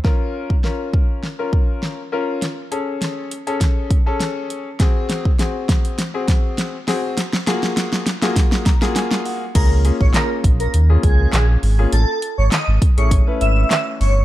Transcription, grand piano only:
\new Staff \with { instrumentName = "Grand piano" } { \time 4/4 \key des \major \tempo 4 = 101 << { r1 | r1 | r1 | r2 r8 bes''8 aes''8 ges''8 |
r1 | r1 | } \\ { <des' f' bes'>8. r16 <des' f' bes'>4 r16 <des' f' bes'>4 r16 <des' f' bes'>8 | r8 <cis' gis' a'>4 r16 <cis' gis' a'>8. r16 <cis' gis' a'>4 r16 | <c' ges' aes'>8. r16 <c' ges' aes'>4 r16 <c' ges' aes'>4 r16 <c' ges' aes'>8 | r8 <bes f' ges' aes'>4 r16 <bes f' ges' aes'>8. r16 <bes f' ges' aes'>4 r16 |
<bes des' f' aes'>8 <bes des' f' aes'>8 <bes des' f' aes'>4 r16 <bes des' f' aes'>4~ <bes des' f' aes'>16 r16 <bes des' f' aes'>16 | r4. r16 <a cis' e' gis'>8 <a cis' e' ces''>4. r16 | } >> }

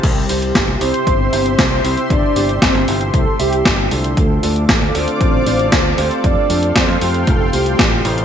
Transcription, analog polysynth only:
\new Staff \with { instrumentName = "Analog polysynth" } { \time 4/4 \key c \mixolydian \tempo 4 = 116 <g g'>4. <c' c''>2 <c' c''>8 | <d' d''>4 <c' c''>4 <a a'>8 <g g'>4 r8 | <a a'>4. <c' c''>2 <c' c''>8 | <d' d''>4 <c' c''>4 <a a'>8 <g g'>4 r8 | }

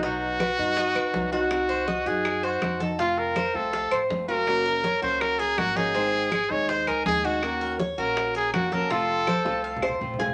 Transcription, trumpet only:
\new Staff \with { instrumentName = "Trumpet" } { \time 4/4 \key f \phrygian \tempo 4 = 162 fis'2.~ fis'8 fis'8~ | fis'4. aes'4 ges'4 r8 | f'8 bes'4 a'4. r8 bes'8~ | bes'4. c''8 bes'8 aes'8 ges'8 aes'8~ |
aes'4. des''8 c''8 bes'8 aes'8 ges'8~ | ges'4 r8 bes'4 aes'8 ges'8 bes'8 | a'2. r4 | }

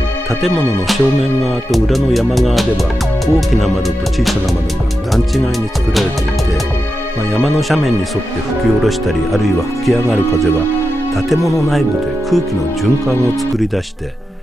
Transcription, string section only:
\new Staff \with { instrumentName = "String section" } { \time 4/4 \key b \mixolydian \tempo 4 = 142 <cis' gis' dis''>1 | <b fis' cis''>1~ | <b fis' cis''>1 | <cis' gis' dis''>1~ |
<cis' gis' dis''>1 | <b cis' fis'>1~ | <b cis' fis'>1 | <cis gis dis'>1 | }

